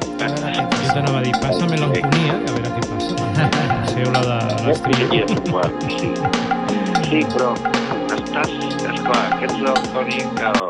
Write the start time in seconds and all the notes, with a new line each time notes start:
0.01 A#1 C#3 A#3 C4 F4, kick, closed hi-hat
0.19 closed hi-hat
0.28 tambourine
0.37 closed hi-hat
0.54 closed hi-hat
0.59 low woodblock
0.72 snare
0.76 closed hi-hat
0.89 low woodblock
1.07 F1, closed hi-hat
1.25 closed hi-hat
1.33 tambourine, low woodblock
1.42 kick, closed hi-hat
1.60 closed hi-hat
1.69 tambourine
1.77 closed hi-hat
1.95 kick, closed hi-hat
2.04 low woodblock
2.12 snare, closed hi-hat
2.30 A#1
2.47 closed hi-hat
2.56 kick
2.65 closed hi-hat
2.82 A#1, kick, closed hi-hat
3.00 closed hi-hat
3.09 tambourine
3.18 closed hi-hat
3.35 closed hi-hat
3.44 low woodblock
3.53 snare, closed hi-hat
3.70 low woodblock
3.88 F1, closed hi-hat
4.05 closed hi-hat
4.14 tambourine, low woodblock
4.23 kick, closed hi-hat
4.41 closed hi-hat
4.49 tambourine
4.58 closed hi-hat
4.75 kick, closed hi-hat
4.84 low woodblock
4.93 snare, closed hi-hat
5.11 A#1
5.28 closed hi-hat
5.37 kick
5.46 closed hi-hat
5.63 A#1 G#4, kick, closed hi-hat
5.81 closed hi-hat
5.90 tambourine
5.98 closed hi-hat
6.16 closed hi-hat
6.25 low woodblock
6.33 snare, closed hi-hat
6.51 low woodblock
6.68 F1, closed hi-hat
6.86 closed hi-hat
6.95 tambourine, low woodblock
7.03 kick, closed hi-hat
7.21 closed hi-hat
7.30 tambourine
7.39 closed hi-hat
7.56 kick, closed hi-hat
7.65 low woodblock
7.74 snare, closed hi-hat
7.91 A#1
8.09 closed hi-hat
8.18 kick
8.26 closed hi-hat
8.44 A#1, kick, closed hi-hat
8.61 closed hi-hat
8.70 tambourine
8.79 closed hi-hat
8.97 closed hi-hat
9.06 low woodblock
9.14 snare, closed hi-hat
9.32 low woodblock
9.49 F1, closed hi-hat
9.67 closed hi-hat
9.76 tambourine, low woodblock
9.84 kick, closed hi-hat
10.11 tambourine
10.19 closed hi-hat
10.37 kick, closed hi-hat, low woodblock
10.46 low woodblock
10.55 snare, closed hi-hat